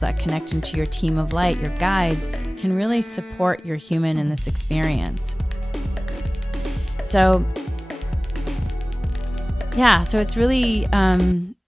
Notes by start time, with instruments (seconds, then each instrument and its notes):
Already playing: sub bass A1, synth texture F#4 F#5
0.06 synth pluck E4, closed hi-hat
0.17 synth pluck C#5, closed hi-hat
0.29 synth pluck F#5, finger snap, snare, closed hi-hat
0.40 synth pluck E4
0.52 synth pluck F#4, finger snap, kick, closed hi-hat
0.63 synth pluck C#4, closed hi-hat, percussion blips
0.74 sub bass E1, synth pluck E4, finger snap, kick
0.86 synth pluck A4, closed hi-hat
0.97 synth pluck E4, closed hi-hat
1.08 synth pluck E4, finger snap, closed hi-hat
1.20 synth pluck E5
1.31 synth pluck B4, finger snap, kick
1.42 cello B3, synth pluck D4, snare, closed hi-hat
1.54 synth pluck B4, finger snap
1.65 cello D4, synth pluck E5, closed hi-hat
1.77 synth pluck D4, closed hi-hat
1.88 synth pluck E4, closed hi-hat
1.99 synth pluck B3, closed hi-hat
2.11 synth pluck E4, finger snap, snare, closed hi-hat
2.22 synth pluck A4
2.33 cello B3, synth pluck E4, finger snap, closed hi-hat, percussion blips
2.36 finger snap
2.38 finger snap
2.40 finger snap
2.42 synth pluck E4, finger snap, closed hi-hat
2.56 cello A3
3.92 snare
4.15 mid tom
4.26 mid tom
4.38 sub bass E1, ambient pad G3, synth texture F#4 F#5, closed hi-hat, crash
4.42 closed hi-hat
4.49 ambient pad A4, kick
4.61 closed hi-hat
4.72 snare, closed hi-hat
4.83 snare, closed hi-hat
4.95 kick
5.06 ambient pad C#5, closed hi-hat
5.17 closed hi-hat
5.29 closed hi-hat
5.40 kick, closed hi-hat
5.51 finger snap, closed hi-hat
5.63 open hi-hat
5.74 snare, closed hi-hat
5.86 kick
5.97 closed hi-hat, percussion blips
6.08 finger snap, snare, closed hi-hat
6.11 snare
6.13 snare
6.15 snare
6.17 sub bass E1, ambient pad E3, snare, closed hi-hat
6.25 kick, closed hi-hat
6.35 closed hi-hat
6.42 finger snap, closed hi-hat
6.54 finger snap, snare, closed hi-hat
6.65 snare, closed hi-hat
6.72 ambient pad E4
6.76 kick
6.88 closed hi-hat
6.99 open hi-hat, percussion blips
7.10 sub bass A1, closed hi-hat
7.22 kick, closed hi-hat
7.33 finger snap, closed hi-hat
7.56 snare, closed hi-hat
7.67 kick
7.79 closed hi-hat
7.90 finger snap, snare, percussion blips
8.01 sub bass E1, closed hi-hat
8.13 kick
8.24 closed hi-hat
8.30 closed hi-hat
8.36 ambient pad B3, finger snap, snare
8.47 snare, closed hi-hat
8.58 kick
8.62 kick
8.66 kick, closed hi-hat
8.72 ambient pad G3
8.81 ambient pad D5, closed hi-hat
8.93 closed hi-hat
9.04 kick, closed hi-hat
9.07 closed hi-hat
9.10 closed hi-hat
9.12 finger snap, closed hi-hat
9.15 closed hi-hat
9.18 closed hi-hat
9.21 closed hi-hat
9.24 closed hi-hat, open hi-hat
9.34 closed hi-hat, open hi-hat
9.42 open hi-hat
9.49 kick
9.61 closed hi-hat, percussion blips
9.72 finger snap, snare, closed hi-hat
9.83 sub bass E1, closed hi-hat
9.95 kick
10.06 finger snap, closed hi-hat
10.18 snare, closed hi-hat
10.29 closed hi-hat
10.40 kick
10.63 ambient pad F#4 A4, open hi-hat, percussion blips
10.74 sub bass A1, closed hi-hat
10.86 kick
10.97 finger snap, closed hi-hat
11.03 finger snap
11.09 finger snap, closed hi-hat
11.14 finger snap
11.20 sub bass B1, snare, closed hi-hat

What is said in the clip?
that connection to your team of light, your guides, can really support your human in this experience. So, yeah, so it's really, um,